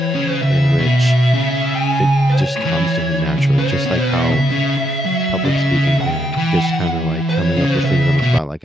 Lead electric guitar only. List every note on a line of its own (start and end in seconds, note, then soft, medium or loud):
0.00 0.42 C#5 loud
0.42 1.77 E5 loud
1.75 2.16 G#5 loud
2.16 2.30 G5 loud
2.30 3.17 C#5 loud
3.59 4.13 C#5 medium
4.13 5.44 E5 loud
5.45 5.95 E5 loud
6.01 6.60 G5 loud
6.60 6.88 F#5 loud
7.29 7.85 C#5 loud
7.85 8.39 E5 loud